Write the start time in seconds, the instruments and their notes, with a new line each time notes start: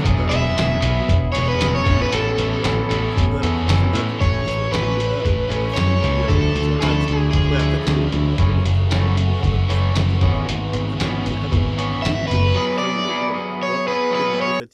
0.02 picked electric bass E1, clean electric guitar F#3 B3 E4, analog synth pad G#4 E5 F#5 B5, kick, closed hi-hat
0.06 clean electric guitar G#4
0.29 picked electric bass E1, distorted electric guitar E3 G#3 B3 E4, clean electric guitar B3 E4 G#4, overdriven electric guitar E5, closed hi-hat
0.55 picked electric bass E1, clean electric guitar F#3 B3 E4 G#4, snare, closed hi-hat, tambourine
0.81 picked electric bass B1, distorted electric guitar E3 G#3 B3 E4, clean electric guitar B3 E4 G#4, closed hi-hat
1.09 picked electric bass E1, kick, closed hi-hat
1.32 distorted electric guitar E3 G#3 B3 E4, clean electric guitar E4 G#4, overdriven electric guitar C#5, closed hi-hat
1.36 picked electric bass E1, clean electric guitar B3
1.48 overdriven electric guitar B4
1.59 picked electric bass E1, clean electric guitar F#3 B3 E4 G#4, snare, closed hi-hat, tambourine
1.75 overdriven electric guitar C#5
1.84 picked electric bass A1, distorted electric guitar E3 A3 C#4 E4, clean electric guitar E3 B3 C#4 A4, analog synth pad C#5, kick, closed hi-hat
1.90 analog synth pad A4
2.02 overdriven electric guitar B4
2.09 picked electric bass A1, clean electric guitar E3 B3 C#4 A4, closed hi-hat
2.14 overdriven electric guitar A4
2.36 picked electric bass A1, distorted electric guitar E3 A3 C#4 E4, clean electric guitar B3 C#4 A4, closed hi-hat
2.63 picked electric bass A1, clean electric guitar E3 B3 C#4 A4, snare, closed hi-hat, tambourine
2.89 picked electric bass A1, distorted electric guitar E3 A3 C#4 E4, clean electric guitar B3 C#4 A4, closed hi-hat
3.17 picked electric bass A1, kick, closed hi-hat
3.42 picked electric bass E2, distorted electric guitar E3 A3 C#4 E4, clean electric guitar B3 C#4 A4, closed hi-hat
3.67 picked electric bass F#1, clean electric guitar E3 B3 C#4 A4, snare, closed hi-hat, tambourine
3.93 picked electric bass A2, distorted electric guitar E3 A3 C#4 E4, closed hi-hat
4.19 picked electric bass A1, distorted electric guitar A2, clean electric guitar E3 A3 C#4, analog synth pad A3 C#5 E5 C#6, overdriven electric guitar C#5, kick, closed hi-hat
4.45 picked electric bass A1, clean electric guitar E3 A3, distorted electric guitar E3, closed hi-hat
4.71 picked electric bass A1, clean electric guitar E3 A3 C#4, distorted electric guitar C#4, overdriven electric guitar B4, snare, closed hi-hat, tambourine
4.97 clean electric guitar E3 A3, distorted electric guitar E4, closed hi-hat
5.21 picked electric bass A1, clean electric guitar E3 A3, kick
5.26 distorted electric guitar A3, closed hi-hat
5.48 picked electric bass A1, clean electric guitar E3 A3 C#4, distorted electric guitar C#4, closed hi-hat
5.74 picked electric bass F#2, clean electric guitar E3 A3, distorted electric guitar A3, overdriven electric guitar C#5, snare, closed hi-hat, tambourine
6.01 picked electric bass C#2, clean electric guitar E3 A3 C#4, distorted electric guitar E4, closed hi-hat
6.27 picked electric bass D2, distorted electric guitar D3, clean electric guitar F3 A3 E4, overdriven electric guitar A4, analog synth pad D5 D6, kick, closed hi-hat
6.54 picked electric bass D2, distorted electric guitar D3, clean electric guitar F3 A3, closed hi-hat
6.80 picked electric bass D2, clean electric guitar F3 A3 E4, distorted electric guitar A3, overdriven electric guitar A4, snare, closed hi-hat, tambourine
7.07 picked electric bass D2, clean electric guitar F3 A3, distorted electric guitar E4, closed hi-hat
7.16 overdriven electric guitar G#4
7.31 picked electric bass D2, clean electric guitar F3 A3, distorted electric guitar F3, overdriven electric guitar G#4, kick, closed hi-hat
7.59 clean electric guitar F3 A3 E4, distorted electric guitar A3, closed hi-hat
7.86 picked electric bass D2, clean electric guitar F3 A3, distorted electric guitar F3, snare, closed hi-hat, tambourine
8.11 picked electric bass D2, clean electric guitar F3 A3, distorted electric guitar E4, closed hi-hat
8.37 picked electric bass F#1, distorted electric guitar F#2, clean electric guitar E3 A3 C#4, analog synth pad A4 F#5 C#6, kick, closed hi-hat
8.64 picked electric bass F#1, distorted electric guitar C#3, clean electric guitar E3 A3, closed hi-hat
8.89 picked electric bass F#1, clean electric guitar E3 A3 C#4, distorted electric guitar A3, snare, closed hi-hat, tambourine
9.15 clean electric guitar E3 A3, distorted electric guitar C#4, closed hi-hat
9.41 picked electric bass F#1, distorted electric guitar E3, clean electric guitar E3 A3, kick, closed hi-hat
9.68 picked electric bass F#1, clean electric guitar E3 A3 C#4, distorted electric guitar A3, closed hi-hat
9.94 picked electric bass F#1, distorted electric guitar E3, clean electric guitar E3 A3, snare, closed hi-hat, tambourine
10.19 picked electric bass G#1, distorted electric guitar G#2, clean electric guitar E3 B3 C#4, analog synth pad B4 E5 G#5, kick, closed hi-hat
10.46 picked electric bass G#1, distorted electric guitar G#2, clean electric guitar E3 B3, closed hi-hat
10.72 picked electric bass G#1, distorted electric guitar C#3, clean electric guitar E3 B3, closed hi-hat
10.97 picked electric bass G#1, clean electric guitar E3 B3, distorted electric guitar B3, closed hi-hat, tambourine
11.01 clean electric guitar C#4, snare
11.25 picked electric bass G#1, clean electric guitar E3 B3, distorted electric guitar C#4, closed hi-hat
11.51 picked electric bass G#1, clean electric guitar E3 B3, distorted electric guitar E3, kick, closed hi-hat
11.77 clean electric guitar E3 B3 C#4, distorted electric guitar B3, closed hi-hat
12.02 picked electric bass G#1, clean electric guitar E3 B3, distorted electric guitar E3, overdriven electric guitar E5, closed hi-hat, tambourine
12.06 snare
12.27 picked electric bass F#1, clean electric guitar E3 B3, overdriven electric guitar B4, closed hi-hat
12.31 distorted electric guitar C#4
12.54 clean electric guitar F#3 B3 E4 G#4, analog synth pad G#4 E5 F#5 B5
12.78 clean electric guitar G#4, overdriven electric guitar D5
12.83 clean electric guitar B3 E4
13.07 clean electric guitar F#3 B3 E4 G#4
13.34 clean electric guitar B3 E4 G#4
13.63 overdriven electric guitar C#5
13.87 clean electric guitar B3 E4 G#4, overdriven electric guitar B4
14.10 clean electric guitar F#3 B3 E4 G#4
14.15 overdriven electric guitar B4
14.41 overdriven electric guitar C#5